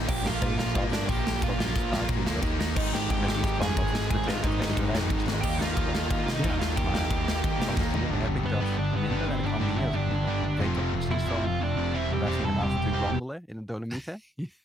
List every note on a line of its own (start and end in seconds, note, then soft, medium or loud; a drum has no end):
0.08 0.23 A#1 medium
0.08 0.25 A#2 loud
0.08 0.25 F3 loud
0.08 0.24 A#3 loud
0.08 0.25 G4 medium
0.08 0.27 G5 loud
0.08 kick loud
0.08 crash loud
0.24 0.39 A#1 medium
0.24 0.41 A#2 medium
0.24 0.41 F3 medium
0.24 0.42 A#3 medium
0.24 0.57 F4 medium
0.24 0.58 F5 loud
0.24 snare loud
0.42 0.71 A#1 loud
0.42 0.58 A#2 medium
0.42 0.58 F3 loud
0.42 0.58 A#3 loud
0.42 kick loud
0.42 ride medium
0.58 0.74 A#2 loud
0.58 0.74 F3 loud
0.58 0.75 A#3 loud
0.58 0.74 F4 medium
0.58 0.75 F5 medium
0.58 snare loud
0.75 0.91 A#2 medium
0.75 0.90 A#2 loud
0.75 0.91 F3 medium
0.75 0.90 A#3 loud
0.75 0.81 F4 medium
0.75 0.81 F5 medium
0.75 kick loud
0.75 ride medium
0.91 1.06 G2 medium
0.91 1.06 A#2 medium
0.91 1.07 F3 medium
0.91 1.07 A#3 loud
0.91 1.08 D4 medium
0.91 1.10 D5 medium
0.91 snare loud
1.07 1.23 A#1 medium
1.07 1.25 A#2 medium
1.07 1.25 F3 medium
1.07 1.24 A#3 medium
1.07 1.40 G4 medium
1.07 1.40 G5 loud
1.07 kick loud
1.07 ride medium
1.24 1.39 A#1 medium
1.24 1.41 A#2 medium
1.24 1.41 F3 medium
1.24 1.42 A#3 medium
1.24 snare loud
1.42 1.57 A#1 medium
1.42 1.59 A#2 loud
1.42 1.59 F3 loud
1.42 1.58 A#3 loud
1.42 2.06 F4 medium
1.42 2.06 F5 medium
1.42 kick loud
1.42 ride medium
1.58 1.73 A#1 medium
1.58 1.74 A#2 medium
1.58 1.74 F3 medium
1.58 1.75 A#3 loud
1.58 snare loud
1.75 2.05 A#1 loud
1.75 1.91 A#2 medium
1.75 1.91 F3 medium
1.75 1.90 A#3 loud
1.75 kick loud
1.75 ride medium
1.91 2.08 A#2 medium
1.91 2.08 F3 loud
1.91 2.08 A#3 loud
1.91 snare loud
2.09 2.24 A#2 loud
2.09 2.26 A#2 loud
2.09 2.25 F3 medium
2.09 2.25 A#3 loud
2.09 kick loud
2.09 ride medium
2.25 2.40 D2 medium
2.25 2.42 A#2 medium
2.25 2.42 F3 loud
2.25 2.42 A#3 loud
2.25 snare loud
2.42 2.57 D#2 medium
2.42 2.59 D#3 loud
2.42 2.59 A#3 loud
2.42 2.60 D#4 loud
2.42 kick loud
2.42 ride medium
2.58 2.73 D#2 medium
2.58 2.76 D#3 medium
2.58 2.76 A#3 medium
2.58 5.45 D#4 medium
2.58 snare loud
2.76 2.91 G#1 medium
2.76 4.08 G#2 medium
2.76 2.94 G#2 medium
2.76 4.09 D#3 medium
2.76 2.93 D#3 loud
2.76 4.09 G#3 medium
2.76 2.93 G#3 medium
2.76 4.10 C4 medium
2.76 4.12 D#4 loud
2.76 2.93 D#4 medium
2.76 2.94 D#5 medium
2.76 kick loud
2.76 crash loud
2.93 3.08 G#1 medium
2.93 3.09 G#2 medium
2.93 3.09 D#3 medium
2.93 3.10 G#3 loud
2.93 3.09 G4 medium
2.93 3.10 G5 loud
2.93 snare loud
3.10 3.39 G#1 medium
3.10 3.27 G#2 medium
3.10 3.26 D#3 loud
3.10 3.26 G#3 medium
3.10 3.27 G4 medium
3.10 3.27 G5 loud
3.10 kick loud
3.10 ride medium
3.27 3.42 G#2 medium
3.27 3.43 D#3 medium
3.27 3.43 G#3 loud
3.27 3.60 G4 medium
3.27 3.58 G5 loud
3.27 snare loud
3.44 3.60 G#2 medium
3.44 3.58 G#2 loud
3.44 3.60 D#3 medium
3.44 3.60 G#3 medium
3.44 kick loud
3.44 ride medium
3.60 3.74 F2 medium
3.60 3.76 G#2 medium
3.60 3.76 D#3 medium
3.60 3.77 G#3 loud
3.60 4.08 G#4 medium
3.60 4.07 G#5 loud
3.60 snare loud
3.77 3.91 G#1 medium
3.77 3.93 G#2 medium
3.77 3.93 D#3 medium
3.77 3.92 G#3 medium
3.77 kick loud
3.77 ride medium
3.93 4.08 G#1 medium
3.93 4.09 G#2 medium
3.93 4.10 D#3 medium
3.93 4.10 G#3 loud
3.93 snare loud
4.09 4.25 G#1 loud
4.09 5.42 G#2 medium
4.09 4.27 G#2 loud
4.09 5.42 D#3 loud
4.09 4.27 D#3 loud
4.09 5.43 G#3 loud
4.09 4.26 G#3 loud
4.09 5.43 C4 loud
4.09 5.45 D#4 loud
4.09 4.28 G#4 medium
4.09 4.28 G#5 loud
4.09 kick loud
4.09 ride medium
4.26 4.41 G#1 medium
4.26 4.43 G#2 medium
4.26 4.44 D#3 medium
4.26 4.44 G#3 loud
4.26 4.44 F4 medium
4.26 4.43 F5 loud
4.26 snare loud
4.43 4.73 G#1 loud
4.43 4.60 G#2 loud
4.43 4.60 D#3 medium
4.43 4.60 G#3 loud
4.43 5.24 D#4 medium
4.43 5.27 D#5 loud
4.43 kick loud
4.43 ride medium
4.61 4.76 G#2 medium
4.61 4.77 D#3 loud
4.61 4.77 G#3 loud
4.61 snare loud
4.77 4.92 G#2 loud
4.77 4.94 G#2 medium
4.77 4.93 D#3 medium
4.77 4.93 G#3 medium
4.77 kick loud
4.77 ride medium
4.93 5.08 F2 medium
4.93 5.10 G#2 medium
4.93 5.10 D#3 loud
4.93 5.11 G#3 loud
4.93 snare loud
5.10 5.25 G#1 medium
5.10 5.27 G#2 medium
5.10 5.27 D#3 medium
5.10 5.26 G#3 medium
5.10 kick loud
5.10 ride medium
5.26 5.41 G#1 medium
5.26 5.43 G#2 medium
5.26 5.43 D#3 medium
5.26 5.43 G#3 medium
5.26 snare loud
5.41 5.58 D#2 loud
5.41 6.75 D#3 loud
5.41 5.62 D#3 loud
5.41 6.77 G3 loud
5.41 6.76 A#3 loud
5.41 5.59 G4 medium
5.41 5.60 G5 medium
5.41 kick loud
5.41 crash loud
5.45 5.61 A#3 loud
5.45 6.77 D#4 loud
5.45 5.61 D#4 loud
5.58 5.75 D#2 medium
5.58 5.77 D#3 medium
5.58 5.78 A#3 medium
5.58 5.78 D#4 medium
5.58 5.92 F4 medium
5.58 5.90 F5 loud
5.58 snare loud
5.76 6.06 D#2 loud
5.76 5.95 D#3 medium
5.76 5.94 A#3 loud
5.76 5.94 D#4 loud
5.76 kick loud
5.76 ride medium
5.93 6.10 D#3 medium
5.93 6.11 A#3 loud
5.93 6.11 D#4 loud
5.93 6.33 F4 medium
5.93 6.32 F5 loud
5.93 snare loud
6.10 6.25 D#3 medium
6.10 6.28 D#3 medium
6.10 6.28 A#3 medium
6.10 6.28 D#4 loud
6.10 kick loud
6.10 ride medium
6.26 6.41 C3 loud
6.26 6.43 D#3 medium
6.26 6.44 A#3 loud
6.26 6.44 D#4 loud
6.26 snare loud
6.34 6.59 D#4 medium
6.34 6.58 D#5 loud
6.44 6.58 D#2 medium
6.44 6.61 D#3 medium
6.44 6.60 A#3 loud
6.44 6.60 D#4 medium
6.44 kick loud
6.44 ride medium
6.59 6.75 D#2 medium
6.59 6.76 D#3 medium
6.59 6.77 A#3 medium
6.59 6.77 D#4 medium
6.59 6.76 F4 medium
6.59 6.77 F5 loud
6.59 snare loud
6.76 6.92 D#2 medium
6.76 8.09 D#3 loud
6.76 6.94 D#3 loud
6.76 8.09 G3 loud
6.76 8.10 A#3 medium
6.76 6.93 A#3 loud
6.76 6.93 D#4 loud
6.76 8.10 D#4 loud
6.76 7.73 G4 medium
6.76 7.73 G5 medium
6.76 kick loud
6.76 ride medium
6.93 7.08 D#2 loud
6.93 7.10 D#3 medium
6.93 7.10 A#3 loud
6.93 7.10 D#4 loud
6.93 snare loud
7.10 7.39 D#2 loud
7.10 7.27 D#3 loud
7.10 7.27 A#3 medium
7.10 7.27 D#4 loud
7.10 kick loud
7.10 ride medium
7.28 7.43 D#3 medium
7.28 7.43 A#3 loud
7.28 7.44 D#4 loud
7.28 snare loud
7.44 7.58 D#3 loud
7.44 7.60 D#3 medium
7.44 7.60 A#3 medium
7.44 7.60 D#4 medium
7.44 kick loud
7.44 ride medium
7.59 7.74 C3 medium
7.59 7.76 D#3 medium
7.59 7.77 A#3 loud
7.59 7.77 D#4 loud
7.59 snare loud
7.76 7.91 D#2 medium
7.76 7.94 D#3 medium
7.76 7.94 A#3 medium
7.76 7.93 D#4 loud
7.76 kick loud
7.76 snare medium
7.92 8.07 D#2 medium
7.92 8.10 D#3 medium
7.92 8.10 A#3 medium
7.92 8.10 D#4 medium
7.92 floor tom loud
8.09 8.25 G1 medium
8.09 8.26 G2 medium
8.09 8.27 D3 medium
8.09 8.59 G3 medium
8.09 8.27 G3 loud
8.09 8.60 B3 medium
8.09 8.60 D4 loud
8.13 8.59 G4 medium
8.26 8.42 G1 medium
8.26 8.42 G2 medium
8.26 8.42 D3 medium
8.43 8.59 G1 loud
8.43 8.58 G2 medium
8.43 8.59 D3 medium
8.43 8.76 B3 medium
8.43 8.76 B4 medium
8.60 8.76 G1 medium
8.60 8.76 G2 medium
8.60 8.76 D3 loud
8.60 8.76 G3 medium
8.60 9.42 G3 medium
8.60 9.43 B3 medium
8.60 9.43 D4 medium
8.60 9.43 G4 loud
8.77 8.92 G1 medium
8.77 8.92 G2 medium
8.77 8.92 D3 medium
8.77 8.93 D4 medium
8.77 8.94 D5 loud
8.93 9.09 G1 medium
8.93 9.08 G2 medium
8.93 9.09 D3 medium
8.93 9.26 B3 medium
8.93 9.29 B4 medium
9.09 9.41 G1 medium
9.09 9.25 G2 medium
9.09 9.26 D3 medium
9.09 9.26 G3 loud
9.28 9.42 G2 medium
9.28 9.42 D3 medium
9.28 9.43 C4 medium
9.28 9.46 C5 medium
9.43 9.59 G1 medium
9.43 9.59 G2 medium
9.43 9.59 D3 medium
9.43 9.92 G3 medium
9.43 9.93 B3 medium
9.43 9.93 D4 medium
9.43 9.75 D4 medium
9.43 9.92 G4 medium
9.43 9.79 D5 medium
9.60 9.75 G1 medium
9.60 9.76 G2 medium
9.60 9.76 D3 loud
9.60 9.76 G3 medium
9.76 9.92 G1 loud
9.76 9.92 G2 medium
9.76 9.93 D3 medium
9.76 9.93 E4 medium
9.76 9.94 E5 loud
9.93 10.09 G1 medium
9.93 10.09 G2 medium
9.93 10.09 D3 medium
9.93 10.59 G3 medium
9.93 10.60 B3 medium
9.93 10.57 D4 medium
9.93 10.60 D4 medium
9.93 10.59 G4 loud
9.93 10.58 D5 medium
10.10 10.25 G1 medium
10.10 10.26 G2 medium
10.10 10.26 D3 medium
10.27 10.42 G1 medium
10.27 10.43 G2 medium
10.27 10.43 D3 medium
10.27 10.44 G3 loud
10.43 10.59 G1 medium
10.43 10.59 G2 medium
10.43 10.59 D3 medium
10.59 10.75 F1 medium
10.59 10.75 F2 medium
10.59 10.76 C3 medium
10.59 11.08 F3 medium
10.59 10.77 F3 loud
10.59 11.09 A3 loud
10.59 11.11 C4 loud
10.59 11.10 F4 loud
10.76 10.91 F1 medium
10.76 10.93 F2 medium
10.76 10.93 C3 medium
10.76 10.93 F3 loud
10.92 11.08 F1 medium
10.92 11.09 F2 medium
10.92 11.09 C3 medium
11.08 11.25 F1 medium
11.08 11.26 F2 medium
11.08 11.26 C3 medium
11.08 11.92 F3 medium
11.08 11.93 A3 medium
11.08 11.93 C4 medium
11.08 11.42 E4 medium
11.08 11.93 F4 loud
11.14 11.43 E5 medium
11.26 11.42 F1 medium
11.26 11.43 F2 medium
11.26 11.43 C3 medium
11.26 11.44 F3 loud
11.43 11.59 F1 medium
11.43 11.59 F2 medium
11.43 11.59 C3 medium
11.43 11.60 F4 medium
11.47 11.63 F5 loud
11.60 11.75 F1 medium
11.60 11.76 F2 medium
11.60 11.76 C3 medium
11.60 11.92 D4 medium
11.60 11.96 D5 medium
11.76 11.93 F1 medium
11.76 11.93 F2 medium
11.76 11.93 C3 medium
11.76 11.93 F3 loud
11.93 12.09 E1 medium
11.93 12.09 C3 medium
11.93 12.42 E3 medium
11.93 12.10 G3 medium
11.93 12.44 G3 medium
11.93 12.10 C4 medium
11.93 12.43 C4 medium
11.93 12.10 E4 medium
11.93 12.44 E4 medium
11.93 12.13 E5 medium
12.10 12.25 E1 medium
12.10 12.26 C3 medium
12.10 12.26 G3 medium
12.10 12.42 G4 medium
12.10 12.46 G5 medium
12.26 12.42 E1 medium
12.26 12.42 C3 medium
12.26 12.42 G3 medium
12.26 12.43 C4 medium
12.42 12.58 E1 medium
12.42 12.58 C3 medium
12.42 13.20 E3 medium
12.42 12.59 G3 medium
12.42 13.20 G3 medium
12.42 13.20 C4 loud
12.42 13.20 E4 medium
12.42 12.60 A4 medium
12.42 12.62 A5 loud
12.59 12.75 E1 medium
12.59 12.75 C3 medium
12.59 12.76 G3 medium
12.59 13.20 G4 medium
12.59 13.20 G5 medium
12.76 12.92 E1 medium
12.76 12.92 C3 medium
12.76 12.92 G3 medium
12.93 13.08 E1 medium
12.93 13.09 C3 medium
12.93 13.09 G3 medium
12.93 13.10 C4 medium
13.09 13.20 E1 medium
13.09 13.20 C3 medium
13.09 13.20 G3 medium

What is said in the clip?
hier tegen zat. Of, of dat er iets spaak liep dat ik met iets kwam wat het meteen het hele bedrijf in de stroomversnelling bracht. ja, Maar van nature heb ik dat minder en ik ambieer het ook minder. Ik weet dat precies van. Wij gingen later natuurlijk wandelen in de Dolomieten.